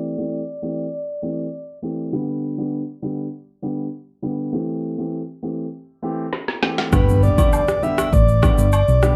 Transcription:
Already playing: E3 A3 C4 G4 D5
0.18 E3 A3 C4 G4
0.62 E3 A3 C4 G4
0.93 D5
1.22 E3 A3 C4 G4
1.82 E3 A3 C4 G4
2.12 D3 G3 B3 G4
2.58 D3 G3 B3 G4
3.02 D3 G3 B3 G4
3.62 D3 G3 B3 G4
4.22 D3 G3 B3 G4
4.52 E3 A3 C4 G4
4.98 E3 A3 C4 G4
5.42 E3 A3 C4 G4
6.02 E3 A3 C4 G4
6.33 snare
6.48 snare
6.62 E3 A3 C4 G4, snare
6.78 snare
6.92 G1 D3 G3 B3 G4 B4, kick, cross-stick, impact, high agogo, shaker
7.09 shaker
7.23 D5, shaker
7.38 D3 G3 B3 G4, kick, high agogo, shaker
7.53 D5, low woodblock, shaker
7.68 cross-stick, shaker
7.82 D3 G3 B3 G4 E5, shaker
7.98 cross-stick, high agogo, shaker
8.13 A1 D5, kick, shaker
8.28 shaker
8.42 D3 G3 B3 G4, kick, cross-stick, high agogo, shaker
8.58 G1, shaker
8.73 D5, high agogo, low woodblock, shaker
8.88 B1, shaker
9.02 D3 G3 B3 G4, cross-stick, shaker

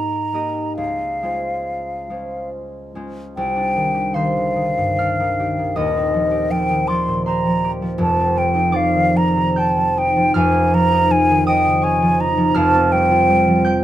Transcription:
Already playing: G#2 A#3 D#4 G4 D#5 A#5
0.33 A#3 D#4 G4 D#5
0.77 C#2 F5
1.23 G#3 C#4 F4 C5
2.10 G#3 C#4 F4 C5
2.95 G#3 C#4 F4 C5
3.37 C2 G5
3.56 D4
3.76 D#3
3.94 G4
4.14 D#3 C5 F5 C6
4.37 D3
4.56 D#3
4.78 G2
4.99 D4 F5 F6
5.20 D#3
5.40 G4
5.59 D#3
5.76 D#1 D#2 D#5 D#6
5.97 C4
6.14 F3
6.31 G4
6.51 F3 G5
6.70 D#3
6.88 F3 D5 C6 D6
7.08 A#2
7.26 C4 C5 A#5 C6
7.46 F3
7.64 G4
7.82 F3
7.98 F1 F2 A5
8.20 C4
8.36 F3 G5
8.55 D#4
8.72 F3 D5 F5 D6
8.94 D#3
9.15 F3 A#5
9.36 C3
9.56 C4 G5 A5 G6
9.77 F3
9.97 D#4 G5
10.16 F3
10.34 F1 F2 F5 G#5 F6
10.54 C#4
10.74 F3 A#5
10.92 D#4
11.10 F3 G#5
11.29 D#3
11.47 F3 D#5 G5 D#6
11.65 C#3
11.82 C#4 C#5 G#5 C#6
12.02 F3
12.19 D#4 A#5
12.38 F3
12.54 F1 F2 F5 A5 F6
12.75 C4
12.92 G3 G5
13.11 F4
13.30 G3
13.47 F3
13.65 G3 G5 G6

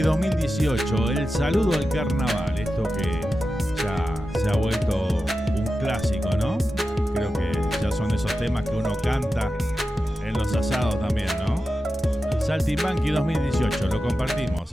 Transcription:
Already playing: C#3 G#3 C#4 E4 G#4
0.04 C#2 C#5, kick, closed hi-hat
0.13 closed hi-hat
0.22 D#5, closed hi-hat
0.32 G#2, kick, closed hi-hat
0.41 C#5, closed hi-hat
0.60 C#2, kick, open hi-hat
0.69 closed hi-hat
0.78 G#4, clap, closed hi-hat
0.88 closed hi-hat
0.97 C#2, kick
1.07 closed hi-hat
1.14 G#3 C#4 E4 G#4 D#5, closed hi-hat
1.35 E2 B4 C#5, kick, closed hi-hat
1.50 G#1 B2 G#3 B3 D#4 G#4, kick, closed hi-hat
1.55 D#4 G#4
1.63 closed hi-hat
1.72 C#5, clap, closed hi-hat
1.82 G#1, kick, closed hi-hat
1.91 B4, closed hi-hat
2.00 D#2
2.10 G#1, kick, closed hi-hat
2.19 closed hi-hat
2.29 D#5, clap, closed hi-hat
2.38 closed hi-hat
2.47 G#1, kick
2.57 closed hi-hat
2.66 C#5, closed hi-hat
2.85 B4 D#5, closed hi-hat
2.90 closed hi-hat
2.94 closed hi-hat
2.99 closed hi-hat
3.04 G#1 G#4, kick, closed hi-hat
3.13 closed hi-hat
3.22 G#2 C#5, closed hi-hat
3.32 G#1, kick, closed hi-hat
3.41 B4, closed hi-hat
3.60 G#1, kick, open hi-hat
3.69 closed hi-hat
3.79 F#1 G#4, clap, closed hi-hat
3.88 closed hi-hat
3.97 G#1, kick
4.07 closed hi-hat
4.16 closed hi-hat
4.35 G#2 B4, kick, closed hi-hat
4.40 closed hi-hat
4.44 closed hi-hat
4.49 G#3 C#4, closed hi-hat
4.54 C#2 C#3 G#3 E4 G#4 C#5, kick, closed hi-hat
4.63 closed hi-hat
4.72 D#5, clap, closed hi-hat
4.82 C#2, kick, closed hi-hat
4.91 C#5, closed hi-hat
5.00 E2
5.10 C#2, kick, closed hi-hat
5.19 closed hi-hat
5.29 E5, clap, closed hi-hat
5.38 closed hi-hat
5.47 C#2, kick
5.57 closed hi-hat
5.66 D#5, closed hi-hat
5.85 C#5 E5, closed hi-hat
5.90 closed hi-hat
5.94 closed hi-hat
5.99 closed hi-hat
6.04 C#2 C#5, kick, closed hi-hat
6.13 closed hi-hat
6.22 D#5, closed hi-hat
6.32 G#2, kick, closed hi-hat
6.41 C#5, closed hi-hat
6.60 C#2, kick, open hi-hat
6.69 closed hi-hat
6.79 G#4, clap, closed hi-hat
6.88 closed hi-hat
6.97 C#2, kick
7.07 closed hi-hat
7.14 G#3 C#4 E4 G#4 D#5, closed hi-hat
7.35 E2 B4 C#5, kick, closed hi-hat
7.50 G#1 G#3 B3 G#4, kick, closed hi-hat
7.55 D#4 G#4
7.63 closed hi-hat
7.72 C#5, clap, closed hi-hat
7.82 G#1, kick, closed hi-hat
7.91 B4, closed hi-hat
8.01 D#2
8.10 G#1, kick, closed hi-hat
8.19 closed hi-hat
8.29 D#5, clap, closed hi-hat
8.38 closed hi-hat
8.47 G#1, kick
8.57 closed hi-hat
8.66 C#5, closed hi-hat
8.85 B4 D#5, closed hi-hat
8.90 closed hi-hat
8.94 closed hi-hat
8.99 closed hi-hat
9.04 G#1 G#4, kick, closed hi-hat
9.13 closed hi-hat
9.22 G#2 C#5, closed hi-hat
9.32 G#1, kick, closed hi-hat
9.41 B4, closed hi-hat
9.60 G#1, kick, open hi-hat
9.69 closed hi-hat
9.79 F#1 G#4, clap, closed hi-hat
9.88 closed hi-hat
9.97 G#1, kick
10.07 closed hi-hat
10.16 closed hi-hat
10.35 G#2 B4, kick, closed hi-hat
10.40 closed hi-hat
10.44 closed hi-hat
10.49 G#3 C#4, closed hi-hat
10.54 C#2 E4 G#4 C#5, kick, closed hi-hat
10.63 closed hi-hat
10.72 D#5, clap, closed hi-hat
10.82 C#2, kick, closed hi-hat
10.91 C#5, closed hi-hat
11.00 E2
11.10 C#2, kick, closed hi-hat
11.19 closed hi-hat
11.29 E5, clap, closed hi-hat
11.38 closed hi-hat
11.47 C#2, kick
11.57 closed hi-hat
11.66 D#5, closed hi-hat
11.85 C#5 E5, closed hi-hat
11.90 closed hi-hat
11.94 closed hi-hat
11.99 closed hi-hat
12.04 C#2 C#5, kick, closed hi-hat
12.13 closed hi-hat
12.22 D#5, closed hi-hat
12.32 G#2, kick, closed hi-hat
12.41 C#5, closed hi-hat
12.60 C#2, kick, open hi-hat
12.69 closed hi-hat
12.78 G#4, clap, closed hi-hat
12.88 closed hi-hat
12.97 C#2, kick
13.07 closed hi-hat
13.14 G#3 C#4 E4 G#4 D#5, closed hi-hat
13.35 E2 B4 C#5, kick, closed hi-hat
13.50 G#1 B2 G#3 B3 D#4 G#4, kick, closed hi-hat
13.55 D#4 G#4
13.63 closed hi-hat
13.72 C#5, clap, closed hi-hat
13.82 G#1, kick, closed hi-hat
13.91 B4, closed hi-hat
14.01 D#2
14.10 G#1, kick, closed hi-hat
14.19 closed hi-hat
14.29 D#5, clap, closed hi-hat
14.38 closed hi-hat
14.47 G#1, kick

